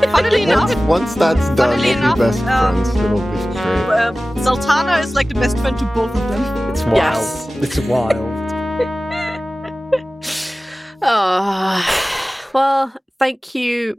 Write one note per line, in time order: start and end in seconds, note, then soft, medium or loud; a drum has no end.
0.00 0.12 F2 medium
0.00 0.35 F3 medium
0.00 0.39 G#3 medium
0.00 0.32 B3 medium
0.00 0.32 D#4 medium
0.00 0.33 G#4 medium
0.15 0.53 F2 medium
0.15 snare soft
0.35 0.96 D#3 medium
0.35 0.72 G#3 soft
0.35 0.72 B3 soft
0.35 0.72 D4 medium
0.35 kick soft
0.35 cross-stick soft
0.35 snare soft
0.55 0.74 A#1 medium
0.55 1.33 A#2 medium
0.55 kick medium
0.55 snare soft
0.75 0.93 A#1 medium
0.75 1.12 G#3 medium
0.75 1.12 B3 medium
0.75 1.12 D4 medium
0.75 snare soft
0.95 1.15 A#3 medium
0.95 cross-stick medium
0.95 snare soft
1.15 1.33 D2 medium
1.15 1.73 G#3 medium
1.15 1.35 B3 medium
1.15 1.74 C#4 medium
1.15 1.74 F#4 medium
1.15 kick soft
1.15 snare soft
1.35 1.91 D#2 medium
1.35 2.13 D#3 soft
1.35 1.55 C#4 medium
1.35 kick medium
1.35 snare soft
1.55 2.17 C#4 medium
1.55 snare soft
1.75 2.12 G#3 medium
1.75 2.12 C#4 medium
1.75 2.13 F#4 medium
1.75 cross-stick medium
1.75 snare soft
1.95 2.14 A#1 medium
1.95 kick soft
1.95 snare soft
2.14 2.52 A#1 medium
2.14 2.93 A#2 soft
2.14 2.72 G#3 medium
2.14 2.38 G#3 medium
2.14 2.72 C#4 medium
2.14 2.72 F#4 medium
2.14 kick medium
2.14 snare soft
2.35 2.94 A#3 medium
2.35 cross-stick medium
2.35 snare soft
2.55 2.92 A#1 medium
2.55 snare soft
2.74 3.31 B3 medium
2.74 3.32 F#4 medium
2.74 3.32 A#4 medium
2.74 kick soft
2.74 snare soft
2.94 3.51 G#1 medium
2.94 3.73 G#3 soft
2.94 3.17 G#3 medium
2.94 kick soft
2.94 cross-stick medium
2.94 snare soft
3.15 3.54 F3 medium
3.15 snare soft
3.34 3.72 B3 medium
3.34 3.72 F#4 soft
3.34 3.72 A#4 medium
3.34 snare soft
3.55 3.73 D#2 medium
3.55 4.11 F#3 medium
3.55 kick soft
3.55 cross-stick soft
3.55 snare soft
3.75 4.12 D#2 medium
3.75 4.53 D#3 soft
3.75 4.32 B3 soft
3.75 4.32 F#4 soft
3.75 4.32 A#4 medium
3.75 kick medium
3.75 snare soft
3.95 snare soft
4.15 4.52 A#1 medium
4.15 4.34 A#3 medium
4.15 cross-stick medium
4.15 snare soft
4.35 4.92 G#3 medium
4.35 4.56 B3 medium
4.35 4.92 C#4 medium
4.35 4.92 F#4 medium
4.35 kick soft
4.35 snare soft
4.55 5.11 D#2 medium
4.55 5.33 D#3 medium
4.55 4.74 C#4 medium
4.55 kick medium
4.55 snare soft
4.74 5.05 C#4 medium
4.74 snare soft
4.95 5.21 G#3 soft
4.95 5.21 C#4 soft
4.95 5.21 F#4 soft
4.95 cross-stick medium
4.95 snare soft
5.15 5.34 A#1 loud
5.15 kick soft
5.15 snare soft
5.34 5.72 A#1 medium
5.34 6.13 A#2 medium
5.34 5.75 G#3 soft
5.34 5.56 G#3 medium
5.34 5.75 C#4 medium
5.34 5.75 F#4 medium
5.34 kick medium
5.34 snare soft
5.55 6.17 A#3 medium
5.55 cross-stick medium
5.55 snare soft
5.75 6.12 A#1 medium
5.75 snare soft
5.95 6.52 B3 medium
5.95 6.52 F#4 soft
5.95 6.52 A#4 soft
5.95 kick soft
5.95 snare soft
6.14 6.71 G#1 medium
6.14 6.93 G#3 soft
6.14 6.37 B3 medium
6.14 kick medium
6.14 cross-stick medium
6.14 snare soft
6.35 6.77 C#4 medium
6.35 snare soft
6.55 6.81 B3 soft
6.55 6.81 F#4 medium
6.55 6.81 A#4 medium
6.55 snare soft
6.75 6.94 D#2 medium
6.75 7.55 D#4 loud
6.75 kick soft
6.75 cross-stick medium
6.75 snare soft
6.94 7.32 D#2 medium
6.94 7.70 D#3 medium
6.94 7.35 B3 soft
6.94 7.35 F#4 soft
6.94 7.35 A#4 medium
6.94 kick medium
6.94 snare soft
7.15 snare soft
7.34 7.72 D#2 medium
7.34 snare soft
7.48 snare soft
7.54 7.80 C#4 soft
7.54 7.85 F#4 soft
7.54 8.12 G#4 medium
7.61 snare medium
7.71 11.21 D#3 soft
7.75 11.08 D#2 medium
7.75 11.27 G#3 medium
7.75 11.10 D#4 medium
7.75 kick medium
7.75 crash medium
7.81 11.31 C#4 medium
7.86 11.36 F#4 medium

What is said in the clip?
Funnily enough, once, once that's done, Funnily we'll enough, be best um, friends. It'll be great. uh, Zaltana is like the best friend to both of them. It's wild. Yes. It's wild. Oh, well, thank you.